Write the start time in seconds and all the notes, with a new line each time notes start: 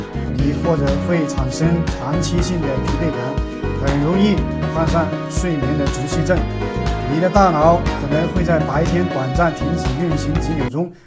Already playing: D#3 G#3 B3 F#4 A#4 B4
0.02 muted clean electric guitar stroke, closed hi-hat
0.13 C#2 B3 F#4 A#4 F5, open hi-hat
0.26 D2, muted clean electric guitar stroke, closed hi-hat
0.38 D#2 D#3 F#3 C#4 D#4 F#4 A#4 C#5 D#5, kick, crash
0.52 snare, closed hi-hat
0.62 D#3 C#4 D#4 F#4 A#4 C#5 F5, open hi-hat
0.75 C#2 C#4 F#4 A#4 D#5, closed hi-hat
0.88 F#2, kick, snare, clap
1.01 C#4 F#4 A#4 D#5, closed hi-hat
1.12 D#3 C#4 D#4 F#4 A#4 C#5 D#5, open hi-hat
1.26 muted clean electric guitar stroke, closed hi-hat
1.37 muted clean electric guitar stroke, kick, closed hi-hat
1.50 C#4 F#4 A#4 D#5, closed hi-hat
1.62 D#2 D#3 D#4 F#4 A#4, muted clean electric guitar stroke, open hi-hat
1.76 muted clean electric guitar stroke, closed hi-hat
1.88 kick, snare, clap
2.01 muted clean electric guitar stroke, closed hi-hat
2.12 G1 D#3 C#4 D#4 F#4 A#4 C#5 D#5, open hi-hat
2.26 muted clean electric guitar stroke, closed hi-hat
2.37 G#1 G#3 B3 D#4 F#4 A#4 D#5, kick, closed hi-hat
2.52 snare, closed hi-hat
2.62 G#3 B3 F#4 A#4 B4 F5, open hi-hat
2.75 B1 B3 F#4 A#4 F5, closed hi-hat
2.88 G#1, kick, snare, clap
3.00 B3 F#4 A#4 D#5, closed hi-hat
3.12 G#3 B3 F#4 A#4 B4 D#5, open hi-hat
3.26 muted clean electric guitar stroke, closed hi-hat
3.37 muted clean electric guitar stroke, kick, closed hi-hat
3.50 B3 F#4 A#4 D#5, closed hi-hat
3.62 F#1 G#3 F#4 A#4 B4, muted clean electric guitar stroke, open hi-hat
3.75 muted clean electric guitar stroke, closed hi-hat
3.87 G#1 F4 F5, kick, snare, clap
4.00 muted clean electric guitar stroke, closed hi-hat
4.12 D2 G#3 B3 F#4 A#4 B4 F5, open hi-hat
4.25 muted clean electric guitar stroke, closed hi-hat
4.37 D#2 F#3 C#4 D#4 F#4 A#4 D#5, kick, closed hi-hat
4.51 closed hi-hat
4.61 D#3 C#4 D#4 F#4 A#4 C#5 F5, open hi-hat
4.75 C#2 C#4 F#4 A#4 D#5, closed hi-hat
4.87 F#2, kick, snare, clap
5.00 C#4 F#4 A#4 D#5, closed hi-hat
5.11 D#3 C#4 D#4 F#4 A#4 C#5 D#5, open hi-hat
5.25 muted clean electric guitar stroke, closed hi-hat
5.37 F#4 F#5, muted clean electric guitar stroke, kick, closed hi-hat
5.49 C#4 F#4 A#4 D#5, closed hi-hat
5.61 D#2 D#3 D#4 F#4 C#5, muted clean electric guitar stroke, open hi-hat
5.75 muted clean electric guitar stroke, closed hi-hat
5.87 kick, snare, clap
6.00 muted clean electric guitar stroke, closed hi-hat
6.11 G1 D#3 C#4 D#4 F#4 A#4 C#5 D#5, open hi-hat
6.24 muted clean electric guitar stroke, closed hi-hat
6.36 G#1 G#3 B3 F4 F#4 G#4 A#4 D#5 F5, kick, closed hi-hat
6.50 closed hi-hat
6.60 G#3 B3 F#4 A#4 B4 F5, open hi-hat
6.74 B1 B3 F#4 A#4 F5, closed hi-hat
6.86 G#1, muted clean electric guitar stroke, kick, snare, clap
6.99 B3 F#4 A#4 D#5, closed hi-hat
7.10 G#3 B3 F#4 A#4 B4 D#5, open hi-hat
7.23 muted clean electric guitar stroke, closed hi-hat
7.35 muted clean electric guitar stroke, kick, closed hi-hat
7.49 B3 F#4 A#4 D#5, closed hi-hat
7.60 F#1 G#3 F#4 A#4 C#5, open hi-hat
7.74 muted clean electric guitar stroke, closed hi-hat
7.85 G#1 D#4 F#4 A#4 D#5, muted clean electric guitar stroke, kick, snare, clap
8.00 closed hi-hat
8.10 D2 G#3 B3 D#4 F#4 A#4 B4 F5, open hi-hat
8.24 muted clean electric guitar stroke, closed hi-hat
8.35 D#2 F#3 C#4 F#4 A#4 D#5 F#5, kick, closed hi-hat
8.49 closed hi-hat
8.59 D#3 C#4 D#4 F#4 A#4 C#5 F5, open hi-hat
8.73 C#2 C#4 F#4 A#4 D#5, closed hi-hat
8.86 F#2, kick, snare, clap
8.98 C#4 F#4 A#4 D#5, closed hi-hat
9.10 D#3 C#4 D#4 F#4 A#4 C#5 D#5, open hi-hat
9.23 muted clean electric guitar stroke, closed hi-hat
9.35 muted clean electric guitar stroke, kick, closed hi-hat
9.48 C#4 F#4 A#4 D#5, closed hi-hat
9.60 D#2 D#3 D#4 F#4 C#5, open hi-hat
9.73 muted clean electric guitar stroke, closed hi-hat
9.86 kick, snare, clap
9.98 muted clean electric guitar stroke, closed hi-hat
10.09 G1 D#3 C#4 D#4 F#4 A#4 C#5 D#5, open hi-hat
10.23 muted clean electric guitar stroke, closed hi-hat
10.34 G#1 G#3 B3 F#4 G#4 A#4 D#5 G#5, kick, closed hi-hat
10.49 snare, closed hi-hat
10.59 G#3 B3 F#4 A#4 B4 F5, open hi-hat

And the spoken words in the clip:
你或者会产生长期性的疲惫感，很容易患上睡眠的窒息症。你的大脑可能会在白天短暂停止运行几秒钟，